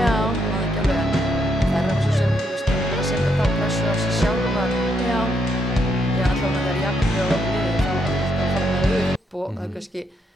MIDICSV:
0, 0, Header, 1, 6, 480
1, 0, Start_track
1, 0, Key_signature, 4, "minor"
1, 0, Tempo, 771208
1, 1666, Time_signature, 4, 2, 24, 8
1, 5699, End_track
2, 0, Start_track
2, 0, Title_t, "Lead electric guitar"
2, 0, Program_c, 0, 29
2, 562, Note_on_c, 0, 76, 93
2, 700, Note_off_c, 0, 76, 0
2, 707, Note_on_c, 0, 76, 87
2, 1346, Note_off_c, 0, 76, 0
2, 1346, Note_on_c, 0, 73, 91
2, 1812, Note_off_c, 0, 73, 0
2, 1822, Note_on_c, 0, 71, 90
2, 2135, Note_off_c, 0, 71, 0
2, 2142, Note_on_c, 0, 73, 84
2, 2610, Note_off_c, 0, 73, 0
2, 2611, Note_on_c, 0, 71, 86
2, 2770, Note_off_c, 0, 71, 0
2, 2778, Note_on_c, 0, 71, 109
2, 3036, Note_off_c, 0, 71, 0
2, 4551, Note_on_c, 0, 76, 94
2, 4859, Note_off_c, 0, 76, 0
2, 4865, Note_on_c, 0, 78, 77
2, 5017, Note_off_c, 0, 78, 0
2, 5020, Note_on_c, 0, 76, 96
2, 5333, Note_off_c, 0, 76, 0
2, 5334, Note_on_c, 0, 73, 95
2, 5699, Note_off_c, 0, 73, 0
2, 5699, End_track
3, 0, Start_track
3, 0, Title_t, "Tonewheel organ"
3, 0, Program_c, 1, 16
3, 0, Note_on_c, 1, 68, 85
3, 36, Note_on_c, 1, 56, 72
3, 36, Note_on_c, 1, 63, 69
3, 509, Note_on_c, 1, 73, 75
3, 518, Note_off_c, 1, 56, 0
3, 518, Note_off_c, 1, 63, 0
3, 518, Note_on_c, 1, 61, 67
3, 1645, Note_off_c, 1, 73, 0
3, 1649, Note_off_c, 1, 61, 0
3, 1663, Note_on_c, 1, 61, 59
3, 1666, Note_on_c, 1, 54, 70
3, 2116, Note_off_c, 1, 68, 0
3, 2140, Note_off_c, 1, 61, 0
3, 2142, Note_off_c, 1, 54, 0
3, 2146, Note_on_c, 1, 71, 79
3, 2154, Note_on_c, 1, 57, 70
3, 2155, Note_on_c, 1, 64, 63
3, 2622, Note_off_c, 1, 71, 0
3, 2626, Note_off_c, 1, 57, 0
3, 2626, Note_off_c, 1, 64, 0
3, 2632, Note_on_c, 1, 73, 82
3, 2641, Note_on_c, 1, 59, 73
3, 2642, Note_on_c, 1, 66, 67
3, 3881, Note_off_c, 1, 73, 0
3, 3886, Note_off_c, 1, 59, 0
3, 3886, Note_off_c, 1, 66, 0
3, 3900, Note_on_c, 1, 68, 67
3, 3900, Note_on_c, 1, 75, 80
3, 3902, Note_on_c, 1, 61, 72
3, 4369, Note_on_c, 1, 64, 64
3, 4371, Note_off_c, 1, 68, 0
3, 4371, Note_off_c, 1, 75, 0
3, 4372, Note_off_c, 1, 61, 0
3, 4372, Note_on_c, 1, 71, 78
3, 4377, Note_on_c, 1, 57, 61
3, 4845, Note_off_c, 1, 64, 0
3, 4847, Note_off_c, 1, 71, 0
3, 4849, Note_off_c, 1, 57, 0
3, 4859, Note_on_c, 1, 68, 77
3, 4861, Note_on_c, 1, 54, 71
3, 4864, Note_on_c, 1, 61, 67
3, 5699, Note_off_c, 1, 54, 0
3, 5699, Note_off_c, 1, 61, 0
3, 5699, Note_off_c, 1, 68, 0
3, 5699, End_track
4, 0, Start_track
4, 0, Title_t, "Distorted electric guitar"
4, 0, Program_c, 2, 30
4, 50, Note_on_c, 2, 44, 91
4, 54, Note_on_c, 2, 51, 101
4, 58, Note_on_c, 2, 56, 106
4, 521, Note_off_c, 2, 44, 0
4, 523, Note_off_c, 2, 51, 0
4, 525, Note_off_c, 2, 56, 0
4, 530, Note_on_c, 2, 37, 97
4, 534, Note_on_c, 2, 44, 95
4, 536, Note_on_c, 2, 49, 106
4, 1001, Note_off_c, 2, 37, 0
4, 1003, Note_off_c, 2, 44, 0
4, 1004, Note_off_c, 2, 49, 0
4, 1010, Note_on_c, 2, 42, 96
4, 1014, Note_on_c, 2, 49, 99
4, 1017, Note_on_c, 2, 54, 100
4, 1181, Note_off_c, 2, 42, 0
4, 1182, Note_off_c, 2, 49, 0
4, 1184, Note_off_c, 2, 54, 0
4, 1197, Note_on_c, 2, 37, 71
4, 1199, Note_on_c, 2, 44, 75
4, 1435, Note_off_c, 2, 37, 0
4, 1436, Note_off_c, 2, 44, 0
4, 1667, Note_on_c, 2, 42, 106
4, 1673, Note_on_c, 2, 49, 101
4, 1677, Note_on_c, 2, 54, 112
4, 1962, Note_off_c, 2, 42, 0
4, 1965, Note_off_c, 2, 49, 0
4, 1967, Note_off_c, 2, 54, 0
4, 1975, Note_on_c, 2, 42, 66
4, 1977, Note_on_c, 2, 49, 69
4, 2114, Note_off_c, 2, 42, 0
4, 2115, Note_off_c, 2, 49, 0
4, 2151, Note_on_c, 2, 52, 106
4, 2152, Note_on_c, 2, 45, 89
4, 2155, Note_on_c, 2, 57, 104
4, 2624, Note_off_c, 2, 45, 0
4, 2624, Note_off_c, 2, 52, 0
4, 2626, Note_off_c, 2, 57, 0
4, 2632, Note_on_c, 2, 47, 99
4, 2636, Note_on_c, 2, 54, 105
4, 2639, Note_on_c, 2, 59, 109
4, 3885, Note_off_c, 2, 47, 0
4, 3887, Note_off_c, 2, 54, 0
4, 3888, Note_off_c, 2, 59, 0
4, 3894, Note_on_c, 2, 49, 89
4, 3902, Note_on_c, 2, 56, 81
4, 3903, Note_on_c, 2, 61, 93
4, 4364, Note_off_c, 2, 49, 0
4, 4368, Note_off_c, 2, 56, 0
4, 4368, Note_off_c, 2, 61, 0
4, 4372, Note_on_c, 2, 45, 92
4, 4379, Note_on_c, 2, 52, 107
4, 4379, Note_on_c, 2, 57, 104
4, 4842, Note_off_c, 2, 45, 0
4, 4846, Note_off_c, 2, 52, 0
4, 4846, Note_off_c, 2, 57, 0
4, 4848, Note_on_c, 2, 42, 95
4, 4853, Note_on_c, 2, 49, 90
4, 4856, Note_on_c, 2, 54, 102
4, 5492, Note_off_c, 2, 42, 0
4, 5497, Note_off_c, 2, 49, 0
4, 5499, Note_on_c, 2, 42, 101
4, 5501, Note_off_c, 2, 54, 0
4, 5505, Note_on_c, 2, 49, 93
4, 5508, Note_on_c, 2, 54, 110
4, 5699, Note_off_c, 2, 42, 0
4, 5699, Note_off_c, 2, 49, 0
4, 5699, Note_off_c, 2, 54, 0
4, 5699, End_track
5, 0, Start_track
5, 0, Title_t, "Fingered electric bass"
5, 0, Program_c, 3, 33
5, 44, Note_on_c, 3, 32, 84
5, 502, Note_off_c, 3, 32, 0
5, 526, Note_on_c, 3, 25, 98
5, 984, Note_off_c, 3, 25, 0
5, 1009, Note_on_c, 3, 30, 100
5, 1173, Note_off_c, 3, 30, 0
5, 1178, Note_on_c, 3, 25, 75
5, 1465, Note_off_c, 3, 25, 0
5, 1662, Note_on_c, 3, 30, 96
5, 1947, Note_off_c, 3, 30, 0
5, 1974, Note_on_c, 3, 30, 77
5, 2136, Note_off_c, 3, 30, 0
5, 2146, Note_on_c, 3, 33, 96
5, 2602, Note_off_c, 3, 33, 0
5, 2624, Note_on_c, 3, 35, 99
5, 3865, Note_off_c, 3, 35, 0
5, 3893, Note_on_c, 3, 37, 92
5, 4347, Note_off_c, 3, 37, 0
5, 4371, Note_on_c, 3, 33, 96
5, 4826, Note_off_c, 3, 33, 0
5, 4852, Note_on_c, 3, 30, 106
5, 5482, Note_off_c, 3, 30, 0
5, 5504, Note_on_c, 3, 30, 98
5, 5699, Note_off_c, 3, 30, 0
5, 5699, End_track
6, 0, Start_track
6, 0, Title_t, "Drums"
6, 44, Note_on_c, 9, 36, 111
6, 45, Note_on_c, 9, 51, 67
6, 106, Note_off_c, 9, 36, 0
6, 107, Note_off_c, 9, 51, 0
6, 215, Note_on_c, 9, 51, 96
6, 277, Note_off_c, 9, 51, 0
6, 525, Note_on_c, 9, 36, 114
6, 525, Note_on_c, 9, 51, 80
6, 588, Note_off_c, 9, 36, 0
6, 588, Note_off_c, 9, 51, 0
6, 703, Note_on_c, 9, 51, 103
6, 710, Note_on_c, 9, 38, 116
6, 766, Note_off_c, 9, 51, 0
6, 773, Note_off_c, 9, 38, 0
6, 1007, Note_on_c, 9, 36, 93
6, 1007, Note_on_c, 9, 51, 75
6, 1069, Note_off_c, 9, 36, 0
6, 1069, Note_off_c, 9, 51, 0
6, 1178, Note_on_c, 9, 51, 106
6, 1241, Note_off_c, 9, 51, 0
6, 1487, Note_on_c, 9, 51, 83
6, 1550, Note_off_c, 9, 51, 0
6, 1659, Note_on_c, 9, 49, 91
6, 1664, Note_on_c, 9, 36, 92
6, 1722, Note_off_c, 9, 49, 0
6, 1726, Note_off_c, 9, 36, 0
6, 1970, Note_on_c, 9, 51, 81
6, 2033, Note_off_c, 9, 51, 0
6, 2143, Note_on_c, 9, 51, 108
6, 2145, Note_on_c, 9, 36, 114
6, 2205, Note_off_c, 9, 51, 0
6, 2207, Note_off_c, 9, 36, 0
6, 2304, Note_on_c, 9, 38, 32
6, 2367, Note_off_c, 9, 38, 0
6, 2451, Note_on_c, 9, 51, 85
6, 2514, Note_off_c, 9, 51, 0
6, 2622, Note_on_c, 9, 51, 103
6, 2625, Note_on_c, 9, 36, 100
6, 2629, Note_on_c, 9, 38, 120
6, 2685, Note_off_c, 9, 51, 0
6, 2687, Note_off_c, 9, 36, 0
6, 2691, Note_off_c, 9, 38, 0
6, 2931, Note_on_c, 9, 51, 66
6, 2993, Note_off_c, 9, 51, 0
6, 3102, Note_on_c, 9, 51, 101
6, 3165, Note_off_c, 9, 51, 0
6, 3405, Note_on_c, 9, 51, 77
6, 3467, Note_off_c, 9, 51, 0
6, 3587, Note_on_c, 9, 36, 105
6, 3588, Note_on_c, 9, 51, 95
6, 3649, Note_off_c, 9, 36, 0
6, 3650, Note_off_c, 9, 51, 0
6, 3892, Note_on_c, 9, 36, 114
6, 3896, Note_on_c, 9, 51, 75
6, 3954, Note_off_c, 9, 36, 0
6, 3958, Note_off_c, 9, 51, 0
6, 4073, Note_on_c, 9, 51, 88
6, 4135, Note_off_c, 9, 51, 0
6, 4227, Note_on_c, 9, 38, 31
6, 4290, Note_off_c, 9, 38, 0
6, 4371, Note_on_c, 9, 36, 105
6, 4373, Note_on_c, 9, 49, 115
6, 4433, Note_off_c, 9, 36, 0
6, 4435, Note_off_c, 9, 49, 0
6, 4548, Note_on_c, 9, 38, 116
6, 4610, Note_off_c, 9, 38, 0
6, 4850, Note_on_c, 9, 36, 95
6, 4851, Note_on_c, 9, 51, 70
6, 4912, Note_off_c, 9, 36, 0
6, 4913, Note_off_c, 9, 51, 0
6, 5021, Note_on_c, 9, 51, 105
6, 5083, Note_off_c, 9, 51, 0
6, 5331, Note_on_c, 9, 51, 78
6, 5393, Note_off_c, 9, 51, 0
6, 5500, Note_on_c, 9, 57, 102
6, 5501, Note_on_c, 9, 36, 97
6, 5563, Note_off_c, 9, 57, 0
6, 5564, Note_off_c, 9, 36, 0
6, 5699, End_track
0, 0, End_of_file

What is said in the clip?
já. maður ekki alveg en, en það er alveg svo sem, þú veist, alveg verið að setja þá pressu á sig sjálfar Já, já, allavega þegar Jakob liða var með liði þá átti alltaf að fara með það upp og það er kannski